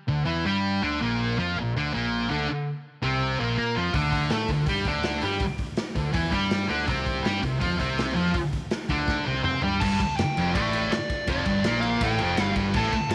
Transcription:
0.08 fingered electric bass D2, distorted electric guitar D3
0.25 fingered electric bass E2, distorted electric guitar E3 E4
0.45 fingered electric bass G2, distorted electric guitar G3 G4
0.82 fingered electric bass D2, distorted electric guitar D3 D4
1.01 fingered electric bass A#1, distorted electric guitar A#2 A#3
1.38 fingered electric bass F2, distorted electric guitar F3 F4
1.55 fingered electric bass A#1, distorted electric guitar A#2
1.74 fingered electric bass D2, distorted electric guitar D3 D4
1.93 fingered electric bass A#1, distorted electric guitar A#2 A#3
2.30 fingered electric bass D2, distorted electric guitar D3 D4
3.02 fingered electric bass C2, distorted electric guitar C3 C4
3.40 fingered electric bass A#1, distorted electric guitar A#2 A#3
3.57 fingered electric bass A#2, distorted electric guitar A#3 A#4
3.75 fingered electric bass F2, distorted electric guitar F3 F4
3.94 fingered electric bass D2, distorted electric guitar D3 D4, kick, open hi-hat
4.12 kick, open hi-hat
4.30 fingered electric bass A2, distorted electric guitar A3 A4, snare, open hi-hat
4.48 fingered electric bass D2, distorted electric guitar D3, kick, open hi-hat
4.66 fingered electric bass G2, distorted electric guitar G3 G4, kick, open hi-hat
4.85 fingered electric bass D2, distorted electric guitar D3 D4, kick, open hi-hat
5.03 snare, open hi-hat
5.22 fingered electric bass G2, distorted electric guitar G3 G4, open hi-hat
5.31 snare
5.40 kick, open hi-hat
5.58 kick, open hi-hat
5.77 snare, open hi-hat
5.95 fingered electric bass D2, distorted electric guitar D3, kick, open hi-hat
6.12 fingered electric bass E2, distorted electric guitar E3 E4, kick, open hi-hat
6.30 fingered electric bass G2, distorted electric guitar G3 G4, kick, open hi-hat
6.51 snare, open hi-hat
6.68 fingered electric bass D2, distorted electric guitar D3 D4, open hi-hat
6.80 snare
6.87 fingered electric bass C2, distorted electric guitar C3 C4, kick, open hi-hat
7.06 kick, open hi-hat
7.23 fingered electric bass G2, distorted electric guitar G3 G4, snare, open hi-hat
7.41 fingered electric bass C2, distorted electric guitar C3, kick, open hi-hat
7.59 fingered electric bass F2, distorted electric guitar F3 F4, kick, open hi-hat
7.78 fingered electric bass C2, distorted electric guitar C3 C4, kick, open hi-hat
7.98 snare, open hi-hat
8.14 fingered electric bass F2, distorted electric guitar F3 F4, open hi-hat
8.27 snare
8.34 kick, open hi-hat
8.53 kick, open hi-hat
8.71 snare, open hi-hat
8.89 fingered electric bass D2, distorted electric guitar D3 D4, kick, open hi-hat
9.08 kick, snare
9.26 fingered electric bass C2, distorted electric guitar C3 C4
9.43 fingered electric bass C3, distorted electric guitar C4 C5, mid tom
9.62 fingered electric bass G2, distorted electric guitar G3 G4, floor tom
9.80 fingered electric bass G1, distorted electric guitar G2 G3, lead electric guitar A5, kick, crash
10.00 muted fingered electric bass stroke, muted distorted electric guitar stroke, kick, ride
10.17 lead electric guitar G5, muted fingered electric bass stroke, muted distorted electric guitar stroke, snare, ride
10.36 fingered electric bass F1, distorted electric guitar F2 F3, ride
10.54 fingered electric bass A1, distorted electric guitar A2 A3, lead electric guitar D5, kick, ride
10.73 ride
10.92 lead electric guitar D5, snare, ride
11.10 kick, ride
11.27 fingered electric bass F1, distorted electric guitar F2 F3, lead electric guitar D5, kick, ride
11.46 fingered electric bass G1, distorted electric guitar G2 G3, kick, ride
11.64 fingered electric bass A#1, distorted electric guitar A#2 A#3, snare, ride
11.81 lead electric guitar F5, ride
12.01 fingered electric bass A1, distorted electric guitar A2 A3, lead electric guitar G5, kick, ride
12.19 fingered electric bass F1, distorted electric guitar F2 F3, ride
12.37 fingered electric bass G1, distorted electric guitar G2 G3, snare, ride
12.56 kick, ride
12.74 fingered electric bass A1, distorted electric guitar A2 A3, lead electric guitar A5, kick, crash
12.93 muted distorted electric guitar stroke, kick, ride
13.09 muted distorted electric guitar stroke, snare, ride

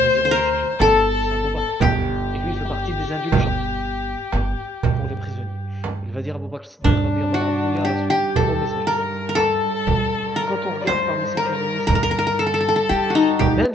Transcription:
Already playing: upright bass D2, qanun C5, violin C5
0.25 qanun C5
0.31 qanun A#4
0.79 upright bass G1, violin A4, qanun A4, darbuka tek, frame drum
1.56 violin A4
1.80 upright bass G1, violin G4, qanun G4, darbuka dum, frame drum
2.31 darbuka ka
2.82 darbuka ka
3.32 upright bass G1, darbuka dum, frame drum
4.32 upright bass G1, darbuka tek, frame drum
4.83 upright bass G2, darbuka dum, frame drum
5.84 darbuka tek, frame drum
6.34 darbuka ka
6.84 upright bass G2, cello G2, qanun D4, violin D4, darbuka dum, frame drum
7.34 qanun F#4, darbuka ka
7.85 qanun G4
8.10 qanun G4, violin G4
8.36 upright bass G2, violin A4, qanun A4, darbuka dum, frame drum
8.87 qanun A#4, violin A#4
9.29 qanun A#4
9.35 qanun A4, violin A4, darbuka tek, frame drum
9.87 upright bass G3, frame drum, darbuka dum
10.36 qanun A#4, violin A#4
10.81 violin D5
10.87 qanun C5, violin C5, darbuka tek, frame drum
11.37 qanun A#4, violin A#4
11.46 violin C5
11.53 violin A#4
11.87 upright bass G2, qanun A#4, violin A#4, darbuka dum, frame drum
11.95 qanun A#4
12.03 qanun A#4
12.11 qanun A#4
12.19 qanun A#4
12.27 qanun A#4
12.39 qanun A4, violin A4
12.46 qanun A4
12.54 qanun A4
12.61 qanun A4
12.69 qanun A4
12.76 qanun A4
12.89 upright bass G3, qanun G4
13.10 qanun F#4
13.15 qanun D#4
13.39 upright bass G2, qanun G4, violin G4, darbuka dum, frame drum

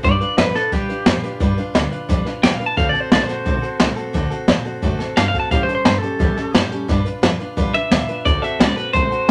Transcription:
0.03 upright bass G2, steel-string acoustic guitar G3 D4 F4 B4, clean electric guitar D5, kick, closed hi-hat
0.20 steel-string acoustic guitar D4 F4 B4, closed hi-hat
0.37 upright bass F2, steel-string acoustic guitar G3 D4 F4 B4, clean electric guitar B4, snare, closed hi-hat
0.54 steel-string acoustic guitar D4 F4 B4, clean electric guitar A4, muted upright bass stroke, snare, closed hi-hat
0.72 upright bass E2, steel-string acoustic guitar G3 D4 F4 B4, clean electric guitar G4, kick, snare, closed hi-hat
0.89 steel-string acoustic guitar D4 F4 B4, closed hi-hat
1.06 upright bass F2, steel-string acoustic guitar G3 D4 F4 B4, snare, closed hi-hat
1.23 steel-string acoustic guitar D4 F4 B4, muted upright bass stroke, closed hi-hat
1.40 upright bass G2, steel-string acoustic guitar G3 D4 F4 B4, kick, closed hi-hat
1.57 steel-string acoustic guitar D4 F4 B4, muted upright bass stroke, closed hi-hat
1.74 upright bass D2, steel-string acoustic guitar G3 D4 F4 B4, snare, closed hi-hat
1.91 steel-string acoustic guitar D4 F4 B4, closed hi-hat
2.09 upright bass F2, steel-string acoustic guitar G3 D4 F4 B4, kick, snare, closed hi-hat
2.25 steel-string acoustic guitar D4 F4 B4, snare, closed hi-hat
2.42 upright bass E2, steel-string acoustic guitar G3 D4 F4 B4, clean electric guitar G5, snare, closed hi-hat
2.54 clean electric guitar F5
2.60 steel-string acoustic guitar D4 F4 B4, muted upright bass stroke, closed hi-hat
2.66 clean electric guitar A5
2.76 upright bass D2, steel-string acoustic guitar D3 A3 C4 F#4 A4, clean electric guitar F5, kick, closed hi-hat
2.89 clean electric guitar D5
2.94 steel-string acoustic guitar C4 F#4 A4, muted upright bass stroke, closed hi-hat
3.00 clean electric guitar C5
3.11 upright bass C2, steel-string acoustic guitar A3 C4 F#4, clean electric guitar D5, snare, closed hi-hat
3.23 clean electric guitar C5
3.28 steel-string acoustic guitar C4 F#4 A4, snare, closed hi-hat
3.45 upright bass B1, steel-string acoustic guitar D3 A3 C4 F#4 A4, kick, closed hi-hat
3.62 steel-string acoustic guitar C4 F#4 A4, muted upright bass stroke, closed hi-hat
3.79 upright bass C2, steel-string acoustic guitar A3 C4 F#4 A4, snare, closed hi-hat
3.96 steel-string acoustic guitar C4 F#4 A4, muted upright bass stroke, closed hi-hat
4.13 upright bass D2, steel-string acoustic guitar D3 A3 C4 F#4 A4, kick, closed hi-hat
4.30 steel-string acoustic guitar C4 F#4 A4, muted upright bass stroke, closed hi-hat
4.47 upright bass E2, steel-string acoustic guitar A3 F#4 A4, snare, closed hi-hat
4.65 steel-string acoustic guitar C4 F#4 A4, closed hi-hat
4.82 upright bass F#2, steel-string acoustic guitar D3 A3 C4 F#4 A4, kick, closed hi-hat
4.99 steel-string acoustic guitar C4 F#4 A4, snare, closed hi-hat
5.16 upright bass G2, steel-string acoustic guitar A3 C4 F#4 A4, clean electric guitar F5, snare, closed hi-hat
5.28 clean electric guitar F5
5.34 steel-string acoustic guitar C4 F#4 A4, muted upright bass stroke, kick, closed hi-hat
5.40 clean electric guitar A5
5.51 steel-string acoustic guitar A2 E3 G3 C#4 G4 A4, upright bass A2, clean electric guitar F5, kick, closed hi-hat
5.63 clean electric guitar C5
5.68 steel-string acoustic guitar G3 C#4 G4 A4, muted upright bass stroke, closed hi-hat
5.75 clean electric guitar C5
5.85 upright bass G2, steel-string acoustic guitar G3 C#4 G4 A4, clean electric guitar C5, snare, closed hi-hat
5.98 clean electric guitar A4
6.02 steel-string acoustic guitar G3 C#4 G4 A4, closed hi-hat
6.19 upright bass E2, steel-string acoustic guitar A2 E3 G3 C#4 G4 A4, kick, snare, closed hi-hat
6.36 steel-string acoustic guitar G3 C#4 G4 A4, snare, closed hi-hat
6.53 upright bass F#2, steel-string acoustic guitar G3 C#4 G4 A4, snare, closed hi-hat
6.71 steel-string acoustic guitar G3 C#4 G4 A4, muted upright bass stroke, closed hi-hat
6.88 upright bass G2, steel-string acoustic guitar G3 D4 F4 B4, kick, snare, closed hi-hat
7.05 steel-string acoustic guitar D4 F4 B4, muted upright bass stroke, closed hi-hat
7.22 upright bass F2, steel-string acoustic guitar G3 D4 F4 B4, snare, closed hi-hat
7.40 steel-string acoustic guitar D4 F4 B4, muted upright bass stroke, closed hi-hat
7.57 upright bass E2, steel-string acoustic guitar G3 D4 F4 B4, kick, closed hi-hat
7.73 steel-string acoustic guitar D4 F4 B4, clean electric guitar E5, muted upright bass stroke, closed hi-hat
7.91 upright bass D#2, steel-string acoustic guitar G3 D4 F4 B4, snare, closed hi-hat
8.08 steel-string acoustic guitar D4 F4 B4, muted upright bass stroke, closed hi-hat
8.25 upright bass D2, steel-string acoustic guitar D3 A3 C4 F#4 A4, clean electric guitar D5, kick, closed hi-hat
8.42 steel-string acoustic guitar C4 F#4 A4, clean electric guitar E5, muted upright bass stroke, closed hi-hat
8.59 upright bass C#2, steel-string acoustic guitar A3 F#4, clean electric guitar D5, snare, closed hi-hat
8.76 steel-string acoustic guitar C4 F#4 A4, clean electric guitar B4, closed hi-hat
8.93 upright bass C2, steel-string acoustic guitar D3 A3 C4 F#4 A4, clean electric guitar C5, kick, closed hi-hat
9.11 steel-string acoustic guitar C4 F#4 A4, muted upright bass stroke, closed hi-hat

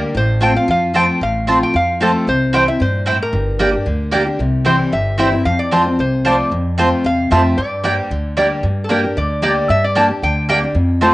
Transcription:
Already playing: steel-string acoustic guitar D3 G3 A#3 D4 G4, resonator guitar played with a steel bar A#4
0.14 upright bass A1, steel-string acoustic guitar A2, resonator guitar played with a steel bar C5
0.40 steel-string acoustic guitar F3 A3 C4 F4, mandolin C4 F4 C5 A5, resonator guitar played with a steel bar G5
0.54 steel-string acoustic guitar C4 F4, resonator guitar played with a steel bar F5
0.68 upright bass F2, steel-string acoustic guitar F3, resonator guitar played with a steel bar F5
0.94 steel-string acoustic guitar F3 A3 C4 F4, mandolin C4 F4 C5 A5, resonator guitar played with a steel bar G5
1.21 upright bass A1, steel-string acoustic guitar A2, resonator guitar played with a steel bar F5
1.47 steel-string acoustic guitar F3 A3 C4 F4, mandolin C4 F4 C5 A5
1.63 resonator guitar played with a steel bar G5
1.74 upright bass F2, steel-string acoustic guitar F3, resonator guitar played with a steel bar F5
2.00 steel-string acoustic guitar F3 A3 C4 F4, mandolin C4 F4 C5 A5, resonator guitar played with a steel bar A4
2.27 upright bass C2, steel-string acoustic guitar C3, resonator guitar played with a steel bar C5
2.53 steel-string acoustic guitar E3 G3 C4 E4, mandolin C4 E4 C5 G5, resonator guitar played with a steel bar G5
2.68 steel-string acoustic guitar C4 E4, resonator guitar played with a steel bar E5
2.80 upright bass G2, steel-string acoustic guitar A#2, resonator guitar played with a steel bar C5
3.06 steel-string acoustic guitar A2, mandolin C4 E4 C5 G5
3.23 resonator guitar played with a steel bar A#4
3.33 upright bass G1, steel-string acoustic guitar G2
3.59 steel-string acoustic guitar G3 A#3 D4 G4, mandolin A#3 G4 D5 G5
3.73 steel-string acoustic guitar D4 G4
3.86 upright bass D2, steel-string acoustic guitar D3
4.12 steel-string acoustic guitar G3 A#3 D4 G4, mandolin A#3 G4 D5 G5
4.26 steel-string acoustic guitar D4 G4
4.39 upright bass C2, steel-string acoustic guitar C3
4.65 steel-string acoustic guitar E3 G3 C4 E4, mandolin C4 E4 C5 G5, resonator guitar played with a steel bar C5
4.92 upright bass G1, steel-string acoustic guitar G2, resonator guitar played with a steel bar E5
5.18 steel-string acoustic guitar E3 G3 C4 E4, mandolin C4 E4 C5 G5, resonator guitar played with a steel bar E5
5.32 steel-string acoustic guitar C4 E4
5.45 upright bass F2, steel-string acoustic guitar F2, resonator guitar played with a steel bar F5
5.59 resonator guitar played with a steel bar D5
5.71 steel-string acoustic guitar F3 A3 C4 F4, mandolin C4 F4 C5 A5, resonator guitar played with a steel bar C5
5.86 steel-string acoustic guitar C4 F4
5.99 upright bass C2, steel-string acoustic guitar C3, resonator guitar played with a steel bar C5
6.25 steel-string acoustic guitar F3 A3 C4 F4, mandolin C4 F4 C5 A5, resonator guitar played with a steel bar D5
6.51 upright bass F2, steel-string acoustic guitar F2
6.78 steel-string acoustic guitar F3 A3 C4 F4, mandolin C4 F4 C5 A5, resonator guitar played with a steel bar C5
7.04 upright bass E2, steel-string acoustic guitar C3, resonator guitar played with a steel bar F5
7.31 upright bass F2, steel-string acoustic guitar F3 A3 C4 F4, mandolin C4 F4 C5 A5, resonator guitar played with a steel bar E5
7.58 steel-string acoustic guitar G2, upright bass G2, resonator guitar played with a steel bar D5
7.84 steel-string acoustic guitar G3 A#3 D4 G4, mandolin A#3 G4 D5 G5
8.11 upright bass D2, steel-string acoustic guitar D3
8.37 steel-string acoustic guitar G3 A#3 D4 G4, mandolin A#3 G4 D5 G5
8.63 steel-string acoustic guitar G2, upright bass G2
8.84 resonator guitar played with a steel bar A4
8.89 steel-string acoustic guitar G3 A#3 D4 G4, mandolin A#3 G4 D5 G5, resonator guitar played with a steel bar A#4
9.04 steel-string acoustic guitar D4 G4
9.16 upright bass D2, steel-string acoustic guitar D3, resonator guitar played with a steel bar D5
9.42 steel-string acoustic guitar G3 A#3 D4 G4, mandolin A#3 G4 D5 G5, resonator guitar played with a steel bar D5
9.69 steel-string acoustic guitar G2, upright bass G2, resonator guitar played with a steel bar E5
9.84 resonator guitar played with a steel bar D5
9.95 steel-string acoustic guitar G3 A#3 D4 G4, mandolin A#3 G4 D5 G5, resonator guitar played with a steel bar A5
10.09 steel-string acoustic guitar D4 G4
10.22 upright bass D2, steel-string acoustic guitar D3, resonator guitar played with a steel bar G5
10.49 steel-string acoustic guitar G3 A#3 D4 G4, mandolin A#3 G4 D5 G5, resonator guitar played with a steel bar G5
10.62 steel-string acoustic guitar D4 G4
10.75 steel-string acoustic guitar F2, upright bass F2
11.01 steel-string acoustic guitar F3 A3 C4 F4, mandolin C4 F4 C5 A5, resonator guitar played with a steel bar C5

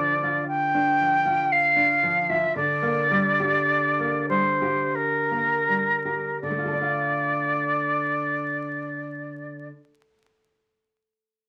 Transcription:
Already playing: nylon-string guitar D3 F3 D4, flute D5
0.23 nylon-string guitar F4
0.48 flute G5
0.74 nylon-string guitar D4
1.00 nylon-string guitar F3
1.25 nylon-string guitar F4
1.52 flute F5
1.76 nylon-string guitar D4
2.03 nylon-string guitar F3
2.30 nylon-string guitar F4, flute E5
2.56 nylon-string guitar D3, flute D5
2.82 nylon-string guitar A#3
3.11 nylon-string guitar G3
3.40 nylon-string guitar G4
3.99 nylon-string guitar A#3
4.29 nylon-string guitar G3, flute C5
4.62 nylon-string guitar G4
4.95 flute A#4
5.31 nylon-string guitar A#3
5.69 nylon-string guitar G3
6.05 nylon-string guitar G4
6.42 nylon-string guitar D3, flute D5
6.50 nylon-string guitar A3
6.58 nylon-string guitar F4
6.66 nylon-string guitar A4
6.73 nylon-string guitar D5
6.82 nylon-string guitar F5

